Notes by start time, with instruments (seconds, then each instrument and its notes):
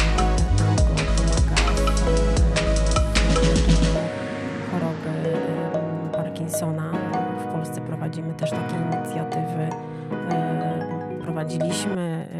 0.00 sub bass G#1, analog polysynth G#3 D#4 F#4 B4 D#5
0.08 synth arpeggio sound B4
0.18 sub bass G#1, analog polysynth G#3 D#4 F#4 B4 C#5, synth arpeggio sound F#4, kalimba F#5, closed hi-hat, high woodblock
0.28 synth arpeggio sound D#5
0.38 synth arpeggio sound F#4, kick, closed hi-hat
0.48 sub bass G#2, analog polysynth G#3 D#4 F#4 B4 F#5, synth arpeggio sound F#5
0.58 synth arpeggio sound F#4, closed hi-hat
0.68 synth arpeggio sound G#5
0.78 sub bass G#1, analog polysynth G#3 C#4 E4 B4 D#5, synth arpeggio sound G#4, kalimba D#5, kick, closed hi-hat
0.88 synth arpeggio sound C#5
0.97 synth arpeggio sound G#4, clap, closed hi-hat
1.07 sub bass G#1, analog polysynth G#3 C#4 E4 B4 D#5, synth arpeggio sound D#5
1.17 synth arpeggio sound C#5, closed hi-hat
1.28 synth arpeggio sound E5, closed hi-hat
1.32 closed hi-hat
1.37 sub bass G#1, analog polysynth G#3 C#4 E4 B4 D#5, synth arpeggio sound B5, kick, closed hi-hat
1.47 synth arpeggio sound G#5
1.57 sub bass G#1, analog polysynth G#3 C#4 E4 B4 D#5, synth arpeggio sound G#4, clap, closed hi-hat
1.67 synth arpeggio sound C#5, high woodblock
1.77 sub bass G#1, analog polysynth G#3 C#4 E4 B4 C#5, synth arpeggio sound G#4, closed hi-hat
1.87 synth arpeggio sound D#5, high woodblock
1.97 synth arpeggio sound G#4, closed hi-hat
2.07 sub bass G#1, analog polysynth G#3 C#4 E4 B4 E5, kalimba B4, synth arpeggio sound E5
2.17 synth arpeggio sound G#4, closed hi-hat
2.27 synth arpeggio sound G#5
2.36 sub bass G#1, analog polysynth G#3 C#4 E4 B4 D#5, synth arpeggio sound G#4, kick, closed hi-hat
2.47 synth arpeggio sound C#5
2.56 synth arpeggio sound G#4, kalimba D#5, clap, closed hi-hat
2.66 sub bass G#1, analog polysynth G#3 C#4 E4 B4 D#5, synth arpeggio sound D#5
2.76 synth arpeggio sound C#5, closed hi-hat
2.86 synth arpeggio sound E5, closed hi-hat
2.91 closed hi-hat
2.96 sub bass G#1, analog polysynth G#3 C#4 E4 B4 D#5, kalimba D#5, synth arpeggio sound B5, kick, closed hi-hat, high woodblock
3.06 synth arpeggio sound G#5
3.16 sub bass G#1, analog polysynth G#3 C#4 E4 B4 D#5, synth arpeggio sound G#4, snare, clap, closed hi-hat
3.26 synth arpeggio sound C#5, snare
3.36 sub bass G#1, analog polysynth G#3 C#4 E4 B4 C#5, kalimba B4, synth arpeggio sound G#5, closed hi-hat, high woodblock
3.42 synth arpeggio sound G#4, snare
3.56 synth arpeggio sound G#4, kick, snare, closed hi-hat
3.66 sub bass G#1, analog polysynth G#3 C#4 E4 B4 E5, synth arpeggio sound G#4, snare
3.75 synth arpeggio sound D#5, closed hi-hat
3.82 synth arpeggio sound C#5, snare
3.93 grand piano G#2 A#3 C#4 D#4 F#4 C#5, analog synth pad G#2 D#3 F#3 C#4, kalimba D#5, downlifter
5.25 kalimba B4
5.33 grand piano G#2 A#3 C#4 D#4 F#4 C#5
5.52 grand piano G#2 A#3 C#4 D#4 F#4
5.57 grand piano C#5
5.74 kalimba D#5
6.14 kalimba D#5
6.54 kalimba D#5
6.93 grand piano G#2 A#3 C#4 D#4 F#4 C#5
7.12 grand piano G#2 B3 D#4 F#4 A#4, analog synth pad B2, kalimba F#5
7.16 grand piano B4
8.43 kalimba D#5
8.52 grand piano G#2 A#3 B3 D#4 F#4 B4
8.70 grand piano G#2 B3 D#4 F#4 A#4
8.74 grand piano B4
8.92 kalimba F#5
9.32 kalimba F#5
9.71 kalimba A#5
10.10 analog synth pad G#2 F#3 B3, grand piano G#3 B3 D#4 F#4 B4
10.29 grand piano G#3 B3 D#4 F#4, synth arpeggio sound F#4, kalimba F#5
10.33 grand piano B4
10.41 synth arpeggio sound B4
10.51 synth arpeggio sound F#4
10.61 synth arpeggio sound D#5
10.71 synth arpeggio sound B4
10.81 synth arpeggio sound G#5
10.91 synth arpeggio sound B5
11.01 synth arpeggio sound G#5
11.11 synth arpeggio sound F#4
11.21 synth arpeggio sound B4
11.30 synth arpeggio sound F#4
11.41 synth arpeggio sound D#5
11.50 synth arpeggio sound F#4
11.61 kalimba D#5, synth arpeggio sound F#5
11.69 grand piano G#3 B3 D#4 F#4 B4, synth arpeggio sound F#4
11.80 synth arpeggio sound G#5
11.88 grand piano G#3 B3 D#4 F#4, synth arpeggio sound F#4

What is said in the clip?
że tango pomaga w, w leczeniu choroby Parkinsona. W Polsce prowadzimy też takie inicjatywy. Prowadziliśmy